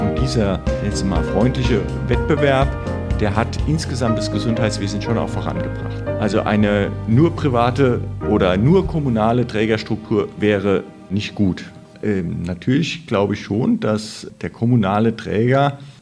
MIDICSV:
0, 0, Header, 1, 6, 480
1, 0, Start_track
1, 0, Key_signature, -3, "major"
1, 0, Tempo, 488599
1, 174, Time_signature, 4, 2, 24, 8
1, 4974, Tempo, 509338
1, 6414, Tempo, 547445
1, 7854, Tempo, 574163
1, 12100, End_track
2, 0, Start_track
2, 0, Title_t, "Upright piano"
2, 0, Program_c, 0, 0
2, 0, Control_c, 0, 64, 127
2, 0, Note_on_c, 0, 46, 60
2, 0, Note_on_c, 0, 58, 83
2, 0, Note_on_c, 0, 63, 77
2, 0, Note_on_c, 0, 67, 74
2, 0, Note_on_c, 0, 70, 67
2, 0, Note_on_c, 0, 75, 118
2, 0, Note_on_c, 0, 77, 100
2, 109, Note_off_c, 0, 58, 0
2, 113, Note_off_c, 0, 63, 0
2, 114, Note_off_c, 0, 67, 0
2, 114, Note_off_c, 0, 70, 0
2, 114, Note_off_c, 0, 77, 0
2, 166, Note_off_c, 0, 75, 0
2, 166, Note_on_c, 0, 75, 83
2, 181, Note_on_c, 0, 63, 68
2, 185, Control_c, 0, 64, 0
2, 192, Note_off_c, 0, 46, 0
2, 374, Control_c, 0, 64, 127
2, 615, Note_off_c, 0, 75, 0
2, 623, Note_off_c, 0, 63, 0
2, 654, Note_on_c, 0, 72, 98
2, 667, Note_on_c, 0, 60, 61
2, 893, Note_off_c, 0, 60, 0
2, 900, Note_on_c, 0, 51, 50
2, 903, Note_on_c, 0, 55, 47
2, 907, Note_on_c, 0, 60, 51
2, 1130, Note_on_c, 0, 70, 68
2, 1143, Note_on_c, 0, 58, 64
2, 1147, Note_off_c, 0, 72, 0
2, 1179, Note_off_c, 0, 70, 0
2, 1192, Note_off_c, 0, 58, 0
2, 1247, Note_off_c, 0, 60, 0
2, 1248, Note_on_c, 0, 72, 94
2, 1262, Note_on_c, 0, 60, 54
2, 1579, Note_off_c, 0, 51, 0
2, 1581, Note_off_c, 0, 55, 0
2, 1592, Note_off_c, 0, 60, 0
2, 1610, Note_on_c, 0, 70, 68
2, 1619, Note_on_c, 0, 58, 50
2, 1620, Note_off_c, 0, 72, 0
2, 2061, Note_off_c, 0, 58, 0
2, 2073, Note_off_c, 0, 70, 0
2, 2088, Note_on_c, 0, 70, 74
2, 2102, Note_on_c, 0, 58, 57
2, 2103, Control_c, 0, 64, 0
2, 2259, Control_c, 0, 64, 127
2, 2312, Note_off_c, 0, 70, 0
2, 2320, Note_off_c, 0, 58, 0
2, 2327, Note_on_c, 0, 74, 84
2, 2339, Note_on_c, 0, 62, 55
2, 2774, Note_off_c, 0, 74, 0
2, 2781, Note_off_c, 0, 62, 0
2, 2804, Note_on_c, 0, 53, 49
2, 2807, Note_on_c, 0, 56, 43
2, 2814, Note_on_c, 0, 60, 53
2, 3490, Note_off_c, 0, 53, 0
2, 3491, Note_off_c, 0, 56, 0
2, 3495, Note_off_c, 0, 60, 0
2, 4000, Note_on_c, 0, 75, 88
2, 4016, Note_on_c, 0, 63, 64
2, 4021, Control_c, 0, 64, 0
2, 4174, Control_c, 0, 64, 127
2, 4239, Note_on_c, 0, 51, 44
2, 4246, Note_on_c, 0, 56, 41
2, 4254, Note_on_c, 0, 60, 49
2, 4395, Note_off_c, 0, 63, 0
2, 4406, Note_on_c, 0, 74, 47
2, 4428, Note_off_c, 0, 75, 0
2, 4480, Note_off_c, 0, 60, 0
2, 4481, Note_on_c, 0, 72, 83
2, 4482, Note_off_c, 0, 74, 0
2, 4495, Note_on_c, 0, 60, 62
2, 4564, Note_off_c, 0, 51, 0
2, 4567, Note_off_c, 0, 56, 0
2, 4935, Note_off_c, 0, 72, 0
2, 4943, Note_off_c, 0, 60, 0
2, 4966, Note_on_c, 0, 70, 74
2, 4983, Note_on_c, 0, 58, 57
2, 5407, Note_off_c, 0, 70, 0
2, 5417, Note_off_c, 0, 58, 0
2, 5437, Note_on_c, 0, 72, 66
2, 5451, Note_on_c, 0, 60, 49
2, 5886, Note_off_c, 0, 72, 0
2, 5893, Note_off_c, 0, 60, 0
2, 5920, Note_on_c, 0, 50, 43
2, 5920, Note_on_c, 0, 74, 73
2, 5923, Note_on_c, 0, 55, 38
2, 5929, Note_on_c, 0, 58, 42
2, 5930, Note_on_c, 0, 62, 54
2, 5937, Control_c, 0, 64, 0
2, 6093, Control_c, 0, 64, 127
2, 7322, Note_off_c, 0, 74, 0
2, 7327, Note_off_c, 0, 62, 0
2, 7817, Note_off_c, 0, 50, 0
2, 7818, Note_off_c, 0, 55, 0
2, 7821, Note_off_c, 0, 58, 0
2, 7832, Note_on_c, 0, 63, 60
2, 7845, Note_on_c, 0, 67, 54
2, 7850, Note_on_c, 0, 39, 53
2, 7854, Note_on_c, 0, 70, 54
2, 7865, Control_c, 0, 64, 0
2, 7867, Note_on_c, 0, 75, 61
2, 8031, Control_c, 0, 64, 127
2, 11420, Note_off_c, 0, 63, 0
2, 11432, Note_off_c, 0, 67, 0
2, 11437, Note_off_c, 0, 39, 0
2, 11441, Note_off_c, 0, 70, 0
2, 11454, Note_off_c, 0, 75, 0
2, 12100, End_track
3, 0, Start_track
3, 0, Title_t, "Clean electric guitar"
3, 0, Program_c, 1, 27
3, 0, Note_on_c, 1, 51, 81
3, 0, Note_on_c, 1, 58, 93
3, 0, Note_on_c, 1, 63, 102
3, 0, Note_on_c, 1, 67, 91
3, 171, Note_off_c, 1, 51, 0
3, 173, Note_off_c, 1, 58, 0
3, 174, Note_off_c, 1, 63, 0
3, 177, Note_off_c, 1, 67, 0
3, 12100, End_track
4, 0, Start_track
4, 0, Title_t, "String section"
4, 0, Program_c, 2, 48
4, 0, Note_on_c, 2, 46, 71
4, 0, Note_on_c, 2, 51, 72
4, 0, Note_on_c, 2, 55, 69
4, 0, Note_on_c, 2, 63, 66
4, 0, Note_on_c, 2, 67, 86
4, 154, Note_off_c, 2, 55, 0
4, 154, Note_off_c, 2, 67, 0
4, 155, Note_off_c, 2, 46, 0
4, 165, Note_off_c, 2, 51, 0
4, 165, Note_off_c, 2, 63, 0
4, 175, Note_on_c, 2, 55, 53
4, 175, Note_on_c, 2, 63, 53
4, 176, Note_on_c, 2, 48, 61
4, 176, Note_on_c, 2, 51, 55
4, 177, Note_on_c, 2, 67, 69
4, 2072, Note_off_c, 2, 55, 0
4, 2072, Note_off_c, 2, 63, 0
4, 2073, Note_off_c, 2, 51, 0
4, 2073, Note_off_c, 2, 67, 0
4, 2096, Note_on_c, 2, 53, 53
4, 2096, Note_on_c, 2, 56, 55
4, 2098, Note_on_c, 2, 65, 50
4, 2098, Note_on_c, 2, 68, 62
4, 3992, Note_off_c, 2, 53, 0
4, 3993, Note_off_c, 2, 65, 0
4, 4006, Note_on_c, 2, 51, 50
4, 4008, Note_on_c, 2, 63, 55
4, 5887, Note_off_c, 2, 48, 0
4, 5889, Note_off_c, 2, 56, 0
4, 5890, Note_off_c, 2, 68, 0
4, 5904, Note_off_c, 2, 51, 0
4, 5905, Note_off_c, 2, 63, 0
4, 5921, Note_on_c, 2, 46, 56
4, 5922, Note_on_c, 2, 67, 57
4, 5924, Note_on_c, 2, 50, 48
4, 5925, Note_on_c, 2, 55, 43
4, 5925, Note_on_c, 2, 62, 50
4, 7833, Note_off_c, 2, 46, 0
4, 7834, Note_off_c, 2, 67, 0
4, 7835, Note_off_c, 2, 50, 0
4, 7835, Note_off_c, 2, 55, 0
4, 7835, Note_off_c, 2, 62, 0
4, 7856, Note_on_c, 2, 46, 51
4, 7856, Note_on_c, 2, 51, 46
4, 7856, Note_on_c, 2, 55, 47
4, 7857, Note_on_c, 2, 63, 47
4, 7859, Note_on_c, 2, 67, 55
4, 11442, Note_off_c, 2, 55, 0
4, 11443, Note_off_c, 2, 46, 0
4, 11443, Note_off_c, 2, 51, 0
4, 11444, Note_off_c, 2, 63, 0
4, 11445, Note_off_c, 2, 67, 0
4, 12100, End_track
5, 0, Start_track
5, 0, Title_t, "Picked electric bass"
5, 0, Program_c, 3, 34
5, 0, Note_on_c, 3, 39, 85
5, 136, Note_off_c, 3, 39, 0
5, 178, Note_on_c, 3, 36, 78
5, 569, Note_off_c, 3, 36, 0
5, 656, Note_on_c, 3, 36, 82
5, 851, Note_off_c, 3, 36, 0
5, 894, Note_on_c, 3, 36, 78
5, 1090, Note_off_c, 3, 36, 0
5, 1135, Note_on_c, 3, 36, 86
5, 1330, Note_off_c, 3, 36, 0
5, 1381, Note_on_c, 3, 36, 92
5, 1574, Note_off_c, 3, 36, 0
5, 1616, Note_on_c, 3, 36, 80
5, 1811, Note_off_c, 3, 36, 0
5, 1856, Note_on_c, 3, 36, 73
5, 2051, Note_off_c, 3, 36, 0
5, 2095, Note_on_c, 3, 29, 79
5, 2486, Note_off_c, 3, 29, 0
5, 2571, Note_on_c, 3, 29, 94
5, 2767, Note_off_c, 3, 29, 0
5, 2815, Note_on_c, 3, 29, 84
5, 3009, Note_off_c, 3, 29, 0
5, 3051, Note_on_c, 3, 29, 80
5, 3247, Note_off_c, 3, 29, 0
5, 3297, Note_on_c, 3, 29, 86
5, 3490, Note_off_c, 3, 29, 0
5, 3531, Note_on_c, 3, 29, 74
5, 3726, Note_off_c, 3, 29, 0
5, 3772, Note_on_c, 3, 29, 70
5, 3967, Note_off_c, 3, 29, 0
5, 4012, Note_on_c, 3, 32, 87
5, 4404, Note_off_c, 3, 32, 0
5, 4498, Note_on_c, 3, 32, 78
5, 4692, Note_off_c, 3, 32, 0
5, 4740, Note_on_c, 3, 32, 73
5, 4935, Note_off_c, 3, 32, 0
5, 4984, Note_on_c, 3, 32, 78
5, 5172, Note_off_c, 3, 32, 0
5, 5217, Note_on_c, 3, 32, 87
5, 5407, Note_off_c, 3, 32, 0
5, 5452, Note_on_c, 3, 32, 86
5, 5645, Note_off_c, 3, 32, 0
5, 5687, Note_on_c, 3, 32, 77
5, 5882, Note_off_c, 3, 32, 0
5, 5927, Note_on_c, 3, 31, 81
5, 6327, Note_off_c, 3, 31, 0
5, 6422, Note_on_c, 3, 31, 80
5, 6608, Note_off_c, 3, 31, 0
5, 6651, Note_on_c, 3, 31, 66
5, 6841, Note_off_c, 3, 31, 0
5, 6885, Note_on_c, 3, 31, 76
5, 7078, Note_off_c, 3, 31, 0
5, 7122, Note_on_c, 3, 31, 78
5, 7318, Note_off_c, 3, 31, 0
5, 7360, Note_on_c, 3, 31, 66
5, 7560, Note_off_c, 3, 31, 0
5, 7603, Note_on_c, 3, 31, 72
5, 7808, Note_off_c, 3, 31, 0
5, 7852, Note_on_c, 3, 39, 65
5, 11439, Note_off_c, 3, 39, 0
5, 12100, End_track
6, 0, Start_track
6, 0, Title_t, "Drums"
6, 178, Note_on_c, 9, 36, 100
6, 180, Note_on_c, 9, 42, 81
6, 276, Note_off_c, 9, 36, 0
6, 278, Note_off_c, 9, 42, 0
6, 417, Note_on_c, 9, 43, 54
6, 422, Note_on_c, 9, 42, 57
6, 515, Note_off_c, 9, 43, 0
6, 520, Note_off_c, 9, 42, 0
6, 655, Note_on_c, 9, 36, 101
6, 659, Note_on_c, 9, 38, 91
6, 660, Note_on_c, 9, 42, 73
6, 753, Note_off_c, 9, 36, 0
6, 757, Note_off_c, 9, 38, 0
6, 758, Note_off_c, 9, 42, 0
6, 897, Note_on_c, 9, 43, 56
6, 898, Note_on_c, 9, 42, 78
6, 995, Note_off_c, 9, 43, 0
6, 996, Note_off_c, 9, 42, 0
6, 1134, Note_on_c, 9, 36, 95
6, 1136, Note_on_c, 9, 42, 82
6, 1232, Note_off_c, 9, 36, 0
6, 1235, Note_off_c, 9, 42, 0
6, 1377, Note_on_c, 9, 42, 71
6, 1475, Note_off_c, 9, 42, 0
6, 1613, Note_on_c, 9, 36, 94
6, 1613, Note_on_c, 9, 38, 90
6, 1613, Note_on_c, 9, 42, 71
6, 1711, Note_off_c, 9, 36, 0
6, 1711, Note_off_c, 9, 38, 0
6, 1711, Note_off_c, 9, 42, 0
6, 1733, Note_on_c, 9, 43, 52
6, 1832, Note_off_c, 9, 43, 0
6, 1848, Note_on_c, 9, 42, 72
6, 1946, Note_off_c, 9, 42, 0
6, 2093, Note_on_c, 9, 36, 102
6, 2093, Note_on_c, 9, 42, 75
6, 2191, Note_off_c, 9, 42, 0
6, 2192, Note_off_c, 9, 36, 0
6, 2337, Note_on_c, 9, 42, 49
6, 2435, Note_off_c, 9, 42, 0
6, 2572, Note_on_c, 9, 36, 94
6, 2576, Note_on_c, 9, 42, 75
6, 2670, Note_off_c, 9, 36, 0
6, 2674, Note_off_c, 9, 42, 0
6, 2813, Note_on_c, 9, 42, 73
6, 2911, Note_off_c, 9, 42, 0
6, 3049, Note_on_c, 9, 42, 87
6, 3050, Note_on_c, 9, 36, 97
6, 3148, Note_off_c, 9, 36, 0
6, 3148, Note_off_c, 9, 42, 0
6, 3289, Note_on_c, 9, 42, 72
6, 3388, Note_off_c, 9, 42, 0
6, 3527, Note_on_c, 9, 42, 72
6, 3529, Note_on_c, 9, 36, 81
6, 3625, Note_off_c, 9, 42, 0
6, 3627, Note_off_c, 9, 36, 0
6, 3764, Note_on_c, 9, 42, 72
6, 3863, Note_off_c, 9, 42, 0
6, 12100, End_track
0, 0, End_of_file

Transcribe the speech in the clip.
Und dieser jetzt mal freundliche Wettbewerb, der hat insgesamt das Gesundheitswesen schon auch vorangebracht. Also eine nur private oder nur kommunale Trägerstruktur wäre nicht gut. Ähm, natürlich glaube ich schon, dass der kommunale Träger